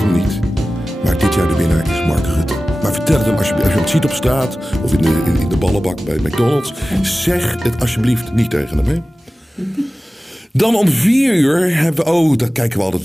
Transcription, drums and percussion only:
0.12 high conga medium
0.25 kick medium
0.25 closed hi-hat medium
0.25 low conga medium
0.43 kick medium
0.43 closed hi-hat soft
0.57 kick loud
0.57 closed hi-hat medium
0.76 muted conga soft
0.87 closed hi-hat medium
0.87 high conga soft
1.08 kick medium
1.19 cross-stick loud
1.19 closed hi-hat medium
1.19 high conga medium
1.40 muted conga soft
1.40 low conga medium
1.53 open hi-hat medium
1.70 kick medium
1.70 closed hi-hat soft
1.85 kick medium
1.85 closed hi-hat medium
1.85 muted conga soft
2.05 muted conga soft
2.17 kick medium
2.17 closed hi-hat medium
2.36 high conga medium
2.48 cross-stick medium
2.48 closed hi-hat medium
2.68 kick medium
2.68 muted conga soft
2.68 high conga medium
2.82 closed hi-hat medium
2.82 low conga medium
3.01 closed hi-hat soft
3.12 kick loud
3.12 closed hi-hat medium
3.12 muted conga soft
3.42 closed hi-hat medium
3.42 high conga soft
3.64 kick loud
3.64 closed hi-hat soft
3.75 cross-stick loud
3.75 closed hi-hat medium
3.75 high conga medium
3.95 low conga medium
4.08 closed hi-hat medium
4.27 kick medium
4.40 closed hi-hat medium
4.40 low conga medium
4.73 kick medium
4.73 closed hi-hat medium
4.91 kick medium
4.91 closed hi-hat soft
4.91 high conga medium
5.03 cross-stick medium
5.03 closed hi-hat medium
5.03 muted conga soft
5.23 muted conga soft
5.23 high conga medium
5.36 kick medium
5.36 closed hi-hat medium
5.36 low conga medium
5.54 kick medium
5.54 closed hi-hat soft
5.67 kick loud
5.67 closed hi-hat medium
5.98 closed hi-hat medium
6.19 kick medium
6.19 closed hi-hat soft
6.30 cross-stick loud
6.30 closed hi-hat medium
6.63 closed hi-hat medium
6.81 kick medium
6.81 closed hi-hat soft
6.96 kick medium
6.96 closed hi-hat medium
7.28 kick medium
7.28 closed hi-hat medium
7.46 closed hi-hat soft
7.59 cross-stick loud
7.59 closed hi-hat medium
7.79 kick medium
7.92 closed hi-hat medium
8.11 closed hi-hat soft
8.22 closed hi-hat medium
8.53 closed hi-hat medium
8.76 closed hi-hat soft
8.85 cross-stick loud
8.85 closed hi-hat medium
9.18 closed hi-hat medium
9.36 closed hi-hat soft
9.51 closed hi-hat medium
9.83 closed hi-hat medium
10.14 cross-stick medium
10.14 closed hi-hat medium
10.47 closed hi-hat soft

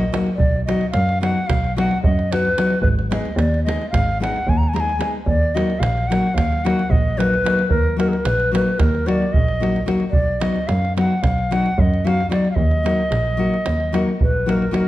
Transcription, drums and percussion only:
0.01 davul high soft
0.14 davul high medium
0.26 davul high soft
0.40 davul low medium
0.69 davul high medium
0.81 davul high soft
0.94 davul high medium
1.09 davul high soft
1.23 davul high medium
1.50 davul high medium
1.50 davul low medium
1.64 davul high soft
1.78 davul high medium
1.91 davul high soft
2.04 davul low medium
2.19 davul high soft
2.33 davul high medium
2.45 davul high soft
2.58 davul high medium
2.70 davul high soft
2.83 davul low medium
2.99 davul high soft
3.12 davul high medium
3.25 davul high soft
3.39 davul high medium
3.54 davul high soft
3.69 davul high medium
3.82 davul high soft
3.94 davul high medium
3.94 davul low medium
4.24 davul high medium
4.36 davul high soft
4.49 davul low medium
4.63 davul high soft
4.76 davul high medium
4.89 davul high soft
5.01 davul high medium
5.27 davul low medium
5.57 davul high medium
5.70 davul high soft
5.83 davul high medium
5.98 davul high soft
6.12 davul high medium
6.38 davul high medium
6.38 davul low medium
6.52 davul high soft
6.66 davul high medium
6.79 davul high soft
6.92 davul low medium
7.20 davul high medium
7.34 davul high soft
7.46 davul high medium
7.59 davul high soft
7.71 davul low medium
8.00 davul high medium
8.13 davul high soft
8.25 davul high medium
8.40 davul high soft
8.55 davul high medium
8.80 davul high medium
8.80 davul low medium
8.95 davul high soft
9.09 davul high medium
9.22 davul high soft
9.34 davul low medium
9.48 davul high soft
9.63 davul high medium
9.76 davul high soft
9.88 davul high medium
10.00 davul high soft
10.13 davul low medium
10.41 davul high medium
10.56 davul high soft
10.69 davul high medium
10.85 davul high soft
10.98 davul high medium
11.24 davul high medium
11.24 davul low medium
11.38 davul high soft
11.52 davul high medium
11.66 davul high soft
11.79 davul low medium
11.94 davul high soft
12.07 davul high medium
12.20 davul high soft
12.32 davul high medium
12.45 davul high soft
12.56 davul low medium
12.71 davul high soft
12.86 davul high medium
13.12 davul high medium
13.54 davul high soft
13.66 davul high medium
13.80 davul high soft
13.94 davul high medium
14.21 davul low medium
14.49 davul high medium
14.62 davul high soft
14.74 davul high medium

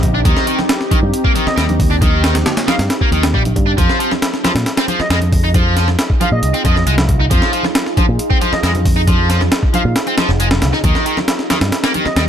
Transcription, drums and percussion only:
0.03 kick loud
0.03 closed hi-hat medium
0.03 low conga medium
0.25 kick loud
0.25 closed hi-hat medium
0.25 high conga medium
0.37 snare medium
0.47 closed hi-hat medium
0.59 snare medium
0.59 high conga medium
0.69 snare loud
0.69 closed hi-hat loud
0.81 snare soft
0.91 kick loud
0.91 closed hi-hat medium
0.91 high conga medium
1.14 closed hi-hat medium
1.25 kick medium
1.36 closed hi-hat medium
1.36 high conga medium
1.47 snare medium
1.58 snare loud
1.58 closed hi-hat medium
1.69 closed hi-hat soft
1.69 high conga medium
1.80 kick loud
1.80 open hi-hat medium
1.80 low conga medium
2.02 kick loud
2.02 closed hi-hat medium
2.02 high conga loud
2.24 snare loud
2.24 closed hi-hat medium
2.35 snare loud
2.35 closed hi-hat medium
2.35 high conga medium
2.46 snare loud
2.46 closed hi-hat medium
2.46 low conga medium
2.57 snare loud
2.57 closed hi-hat medium
2.68 snare loud
2.68 closed hi-hat medium
2.68 high conga medium
2.79 snare loud
2.79 closed hi-hat medium
2.90 snare loud
2.90 closed hi-hat medium
3.01 kick medium
3.12 closed hi-hat medium
3.12 high conga medium
3.23 snare loud
3.23 closed hi-hat medium
3.34 kick medium
3.45 closed hi-hat medium
3.45 high conga medium
3.56 kick medium
3.56 closed hi-hat medium
3.56 low conga medium
3.78 kick loud
3.78 closed hi-hat medium
3.78 high conga medium
3.89 snare medium
4.00 closed hi-hat medium
4.11 snare medium
4.11 high conga medium
4.22 snare loud
4.22 closed hi-hat medium
4.34 snare soft
4.45 snare loud
4.45 closed hi-hat medium
4.45 high conga medium
4.56 snare loud
4.56 closed hi-hat medium
4.66 snare loud
4.66 closed hi-hat medium
4.77 snare loud
4.77 closed hi-hat medium
4.88 closed hi-hat medium
4.88 high conga medium
5.00 snare medium
5.10 snare loud
5.10 closed hi-hat loud
5.21 closed hi-hat soft
5.21 high conga medium
5.32 kick medium
5.32 open hi-hat medium
5.32 low conga medium
5.54 kick loud
5.54 closed hi-hat medium
5.54 high conga loud
5.77 snare soft
5.77 closed hi-hat medium
5.87 snare soft
5.87 high conga medium
5.99 snare loud
5.99 closed hi-hat medium
6.10 kick loud
6.21 closed hi-hat medium
6.21 high conga medium
6.43 closed hi-hat medium
6.54 closed hi-hat soft
6.65 kick loud
6.65 closed hi-hat medium
6.65 high conga medium
6.76 snare soft
6.87 closed hi-hat medium
6.98 snare loud
6.98 high conga loud
7.09 kick loud
7.09 closed hi-hat medium
7.09 low conga medium
7.30 kick loud
7.30 closed hi-hat medium
7.30 high conga medium
7.42 snare medium
7.53 closed hi-hat medium
7.63 snare medium
7.63 high conga medium
7.75 snare loud
7.75 closed hi-hat loud
7.86 snare soft
7.97 kick loud
7.97 closed hi-hat medium
7.97 high conga medium
8.19 closed hi-hat medium
8.31 kick medium
8.41 closed hi-hat medium
8.41 high conga medium
8.53 snare medium
8.63 snare loud
8.63 closed hi-hat loud
8.75 closed hi-hat soft
8.75 high conga loud
8.85 kick loud
8.85 open hi-hat medium
8.85 low conga medium
9.07 kick loud
9.07 closed hi-hat medium
9.07 high conga medium
9.30 snare soft
9.30 closed hi-hat medium
9.41 snare soft
9.41 high conga medium
9.52 snare loud
9.52 closed hi-hat loud
9.63 kick loud
9.74 closed hi-hat medium
9.74 high conga loud
9.96 snare loud
9.96 closed hi-hat medium
10.07 closed hi-hat soft
10.18 snare loud
10.18 closed hi-hat medium
10.18 high conga medium
10.29 snare soft
10.40 closed hi-hat medium
10.51 snare loud
10.51 high conga medium
10.62 snare loud
10.62 closed hi-hat medium
10.62 low conga medium
10.73 snare soft
10.84 kick loud
10.84 closed hi-hat medium
10.84 high conga loud
10.95 snare medium
11.06 closed hi-hat medium
11.17 snare medium
11.17 high conga medium
11.28 snare loud
11.28 closed hi-hat medium
11.39 snare soft
11.50 snare loud
11.50 closed hi-hat medium
11.50 high conga medium
11.61 snare loud
11.61 closed hi-hat medium
11.72 snare loud
11.72 closed hi-hat medium
11.84 snare loud
11.84 closed hi-hat medium
11.94 closed hi-hat medium
11.94 high conga medium
12.05 snare soft
12.16 snare loud
12.16 closed hi-hat medium

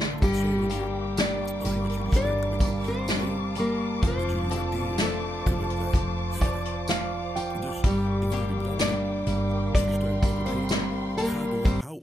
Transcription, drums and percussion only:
0.00 snare medium
0.22 kick loud
0.22 crash medium
0.22 tambourine soft
0.70 closed hi-hat medium
0.70 tambourine soft
1.17 snare loud
1.17 closed hi-hat medium
1.17 tambourine medium
1.65 closed hi-hat medium
1.65 tambourine soft
1.90 closed hi-hat medium
2.12 kick medium
2.12 closed hi-hat medium
2.12 tambourine soft
2.60 kick medium
2.60 closed hi-hat medium
2.60 tambourine soft
2.84 closed hi-hat soft
3.08 snare medium
3.08 closed hi-hat medium
3.08 tambourine medium
3.55 closed hi-hat medium
3.55 tambourine soft
4.03 kick loud
4.03 closed hi-hat medium
4.03 tambourine soft
4.51 closed hi-hat medium
4.51 tambourine soft
4.98 snare loud
4.98 closed hi-hat medium
4.98 tambourine medium
5.46 kick medium
5.46 closed hi-hat medium
5.70 closed hi-hat medium
5.94 kick medium
5.94 closed hi-hat medium
5.94 tambourine soft
6.41 kick medium
6.41 closed hi-hat medium
6.41 tambourine soft
6.65 closed hi-hat soft
6.88 snare medium
6.88 closed hi-hat medium
6.88 tambourine medium
7.36 closed hi-hat medium
7.36 tambourine soft
7.84 kick loud
7.84 closed hi-hat medium
7.84 tambourine soft
8.32 closed hi-hat medium
8.32 tambourine soft
8.79 snare loud
8.79 closed hi-hat medium
8.79 tambourine medium
9.27 closed hi-hat medium
9.27 tambourine soft
9.75 kick medium
9.75 closed hi-hat medium
9.75 tambourine soft
10.22 kick medium
10.22 closed hi-hat medium
10.22 tambourine soft
10.46 closed hi-hat soft
10.69 snare loud
10.69 closed hi-hat medium
10.69 tambourine medium
11.18 closed hi-hat medium
11.18 tambourine soft
11.65 kick loud
11.65 closed hi-hat medium
11.65 tambourine soft

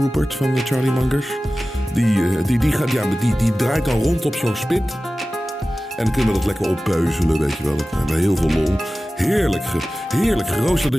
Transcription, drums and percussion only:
0.02 cabasa soft
0.14 kick loud
0.14 cabasa medium
0.30 cabasa soft
0.44 cabasa soft
0.58 clap medium
0.72 cabasa medium
0.88 cabasa soft
1.01 kick loud
1.01 cabasa soft
1.30 cabasa medium
1.45 kick loud
1.45 cabasa soft
1.58 clap medium
1.58 cabasa soft
1.74 cabasa soft
1.87 kick medium
1.87 cabasa medium
2.03 cabasa soft
2.16 cabasa soft
2.32 cabasa soft
2.45 kick loud
2.45 cabasa medium
2.60 kick medium
2.60 cabasa soft
2.74 cabasa soft
2.89 clap medium
3.03 cabasa medium
3.19 cabasa soft
3.31 kick medium
3.31 cabasa soft
3.47 closed hi-hat soft
3.61 cabasa medium
3.75 kick loud
3.75 closed hi-hat medium
3.75 darbuka dum medium
3.75 cabasa soft
3.75 claves medium
3.89 clap medium
3.89 cabasa soft
4.04 closed hi-hat soft
4.04 cabasa soft
4.17 darbuka ka soft
4.17 cabasa medium
4.33 closed hi-hat medium
4.33 darbuka tek medium
4.33 cabasa soft
4.47 cabasa soft
4.47 claves medium
4.62 closed hi-hat soft
4.62 darbuka ka medium
4.62 darbuka dum medium
4.62 cabasa soft
4.75 kick loud
4.75 darbuka tek medium
4.75 cabasa medium
4.91 closed hi-hat medium
4.91 darbuka dum medium
4.91 cabasa soft
5.05 cabasa soft
5.20 clap medium
5.20 closed hi-hat soft
5.20 claves medium
5.33 darbuka tek medium
5.33 cabasa medium
5.48 closed hi-hat soft
5.48 darbuka ka medium
5.48 cabasa soft
5.62 kick loud
5.62 cabasa soft
5.78 closed hi-hat soft
5.91 cabasa medium
5.91 claves medium
6.06 kick medium
6.06 closed hi-hat medium
6.06 darbuka dum medium
6.06 cabasa soft
6.20 clap medium
6.20 cabasa soft
6.35 closed hi-hat soft
6.35 cabasa soft
6.49 kick medium
6.49 darbuka ka medium
6.49 cabasa medium
6.64 closed hi-hat medium
6.64 cabasa soft
6.64 claves medium
6.78 cabasa soft
6.92 closed hi-hat soft
6.92 darbuka ka medium
6.92 cabasa soft
7.06 kick medium
7.06 darbuka tek medium
7.06 darbuka dum medium
7.06 cabasa medium
7.21 kick medium
7.21 closed hi-hat medium
7.21 darbuka ka medium
7.21 cabasa soft
7.35 cabasa soft
7.35 claves medium
7.50 clap medium
7.50 closed hi-hat soft
7.50 darbuka ka soft
7.50 darbuka tek medium
7.64 cabasa medium
7.79 closed hi-hat medium
7.79 darbuka ka medium
7.79 darbuka tek medium
7.79 cabasa soft
7.93 kick loud
7.93 cabasa soft
8.09 closed hi-hat soft
8.09 claves medium
8.22 cabasa medium
8.36 kick loud
8.36 closed hi-hat medium
8.36 darbuka dum medium
8.36 cabasa soft
8.51 clap medium
8.51 cabasa soft
8.66 closed hi-hat soft
8.66 cabasa soft
8.79 darbuka ka medium
8.79 cabasa medium
8.79 claves medium
8.95 closed hi-hat medium
8.95 darbuka tek medium
8.95 cabasa soft
9.09 cabasa soft
9.23 closed hi-hat soft
9.23 darbuka ka medium
9.23 darbuka dum medium
9.23 cabasa soft
9.36 kick medium
9.36 darbuka tek medium
9.36 cabasa medium
9.52 closed hi-hat medium
9.52 darbuka dum medium
9.52 cabasa soft
9.52 claves medium
9.66 cabasa soft
9.82 clap medium
9.82 closed hi-hat soft
9.95 darbuka tek medium
9.95 cabasa medium
10.09 closed hi-hat medium
10.09 darbuka ka medium
10.09 cabasa soft
10.24 kick loud
10.24 cabasa soft
10.24 claves medium
10.39 closed hi-hat soft
10.39 cabasa soft
10.53 cabasa medium
10.68 kick loud
10.68 closed hi-hat medium
10.68 darbuka tek medium
10.68 darbuka dum medium
10.68 cabasa soft
10.82 clap medium
10.82 cabasa soft

